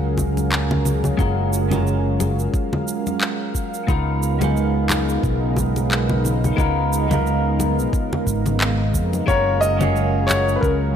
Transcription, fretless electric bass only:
0.00 1.12 C#2 medium
1.19 2.47 F#1 medium
3.88 5.17 C#2 medium
5.23 6.52 B1 medium
6.58 7.86 C#2 medium
8.27 8.96 G#1 medium
8.94 9.20 F2 medium
9.28 10.56 F#1 medium
10.63 10.95 C#2 medium

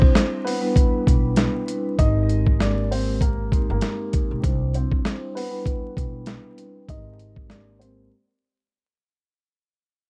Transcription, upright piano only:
0.00 0.43 C4 medium
0.00 0.42 C5 medium
0.45 1.95 B3 medium
0.45 1.94 B4 medium
1.99 2.57 D#4 medium
1.99 2.56 D#5 loud
2.60 2.88 D4 medium
2.60 2.88 D5 medium
2.91 3.19 C4 medium
2.91 3.19 C5 medium
3.21 3.67 A#3 medium
3.21 3.66 A#4 medium
3.71 4.41 A#3 medium
3.71 4.40 A#4 medium
4.75 5.33 C4 medium
4.75 5.32 C5 medium
5.35 6.85 B3 medium
5.35 6.84 B4 medium
6.89 7.47 D#4 medium
6.89 7.47 D#5 loud
7.50 7.78 D4 medium
7.50 7.77 D5 medium
7.79 8.08 C4 medium
7.79 8.07 C5 medium

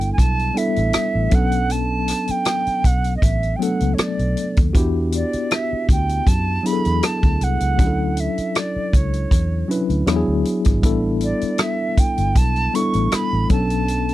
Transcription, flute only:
0.00 0.12 G5 medium
0.13 0.21 G#5 medium
0.20 0.59 A5 medium
0.58 1.36 E5 medium
1.35 1.73 F#5 medium
1.72 2.32 A5 medium
2.31 2.88 G5 medium
2.86 3.16 F#5 medium
3.17 3.25 D#5 medium
3.23 3.58 E5 medium
3.56 3.64 G5 medium
3.63 3.96 F#5 medium
3.94 4.03 C#5 soft
4.01 4.58 D5 medium
5.16 5.55 D5 medium
5.54 5.90 E5 medium
5.91 6.30 G5 medium
6.28 6.68 A5 medium
6.66 7.06 B5 medium
7.05 7.45 A5 medium
7.44 8.22 F#5 medium
8.20 8.60 E5 medium
8.58 8.98 D5 medium
8.96 9.71 C#5 medium
11.24 11.62 D5 medium
11.61 12.01 E5 medium
11.99 12.39 G5 medium
12.38 12.77 A5 medium
12.75 13.17 C#6 medium
13.15 13.51 B5 medium
13.52 14.13 A5 medium

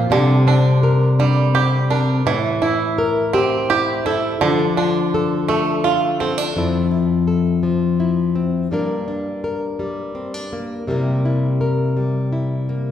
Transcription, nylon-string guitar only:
0.00 0.11 C4 medium
0.10 2.21 C3 medium
0.10 2.22 G3 medium
0.10 0.47 C4 medium
0.10 1.18 D4 medium
0.10 0.83 G4 medium
0.47 1.53 C4 medium
0.83 1.90 A#4 medium
1.19 2.22 D4 medium
1.55 2.22 C4 medium
1.91 2.22 A#4 medium
2.26 4.37 A2 medium
2.62 3.69 E4 medium
2.98 3.34 A#4 medium
3.34 4.06 G4 medium
3.70 4.37 E4 medium
4.07 4.43 A4 medium
4.41 6.52 D3 medium
4.41 6.53 F3 medium
4.41 4.77 F4 medium
4.41 5.13 A4 medium
4.78 5.84 F4 medium
5.14 5.48 A4 medium
5.49 6.20 A4 medium
5.85 6.52 F4 medium
6.21 6.53 A4 medium
6.56 8.71 F2 soft
6.56 7.62 F3 soft
6.56 8.34 C4 soft
6.56 6.90 E4 soft
6.56 7.26 A4 soft
6.91 7.99 E4 soft
7.27 8.67 A4 soft
7.63 8.67 F3 soft
8.00 8.68 E4 soft
8.35 8.68 C4 soft
8.71 10.83 G2 soft
8.71 9.79 G3 soft
8.71 10.52 A#3 soft
8.71 9.07 D4 soft
8.71 9.44 A#4 soft
9.08 10.14 D4 soft
9.44 10.84 A#4 soft
9.79 10.83 G3 soft
10.15 10.34 C4 soft
10.34 10.88 D4 soft
10.53 10.84 A#3 soft
10.87 12.91 C3 medium
10.87 11.95 G3 soft
10.87 12.68 A#3 soft
10.87 11.24 E4 soft
10.87 11.60 A#4 soft
11.25 12.31 E4 soft
11.61 12.91 A#4 soft
11.97 12.91 G3 medium
12.33 12.91 E4 soft
12.69 12.91 A#3 soft

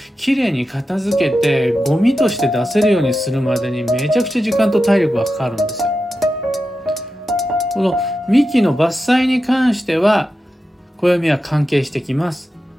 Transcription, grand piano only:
1.12 1.28 C#5 medium
1.32 1.73 A#4 medium
1.75 2.15 C#5 medium
2.18 2.34 D#5 medium
2.39 2.79 F5 medium
2.82 2.98 D#5 loud
3.03 3.43 C5 medium
3.46 3.86 C#5 medium
3.88 4.04 D#5 medium
4.09 4.49 D#5 medium
4.52 4.68 C#5 medium
4.73 5.13 A#4 medium
5.16 5.56 C#5 medium
5.58 5.75 D#5 medium
5.79 6.19 F5 medium
6.22 6.38 D#5 loud
6.43 6.83 C#5 medium
6.86 7.26 D#5 medium
7.29 7.45 F5 medium
7.50 7.90 F5 medium
7.92 9.16 F5 medium

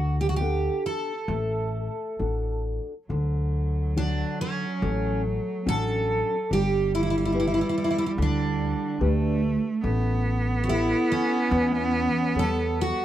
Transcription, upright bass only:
0.00 0.67 D2 medium
1.28 1.87 A1 medium
2.19 2.78 A1 medium
3.10 4.22 D2 medium
4.82 5.37 A1 loud
5.67 6.21 A1 medium
6.51 7.59 G1 medium
8.18 8.72 D2 loud
9.01 9.55 D2 medium
9.84 10.93 A1 medium
11.51 12.06 E2 loud
12.36 12.91 E2 medium

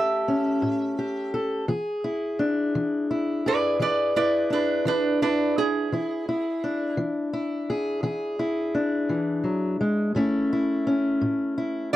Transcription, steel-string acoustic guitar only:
0.00 0.21 A2 medium
0.00 1.65 A3 medium
0.00 0.27 C#4 medium
0.00 0.97 G4 medium
0.00 1.33 A4 medium
0.28 1.65 C#4 medium
0.62 1.26 A2 medium
0.99 1.65 G4 medium
1.34 1.65 A4 medium
1.68 2.32 E3 medium
1.68 3.46 G#4 medium
2.04 3.10 E4 medium
2.39 4.49 D4 medium
2.75 3.38 E3 medium
3.11 4.16 E4 medium
3.46 3.80 G#4 medium
3.79 4.43 E3 medium
3.79 7.68 G#4 medium
4.16 5.22 E4 medium
4.50 5.87 D4 medium
4.85 5.49 E3 medium
5.22 5.57 E4 medium
5.58 5.93 E4 medium
5.92 6.56 E3 medium
5.92 6.28 E4 medium
6.29 7.33 E4 medium
6.64 8.73 D4 medium
6.97 7.61 E3 medium
7.33 8.39 E4 medium
7.70 8.02 G#4 medium
8.03 8.67 E3 medium
8.03 10.15 G#4 medium
8.39 10.17 E4 medium
8.75 10.11 D4 soft
9.09 9.45 E3 medium
9.44 9.79 F#3 medium
9.81 10.15 G#3 medium
10.15 10.78 A2 medium
10.15 11.95 A3 medium
10.15 10.86 C#4 medium
10.15 10.52 E4 medium
10.53 11.57 E4 medium
10.87 11.95 C#4 medium
11.21 11.85 A2 medium
11.58 11.93 E4 medium

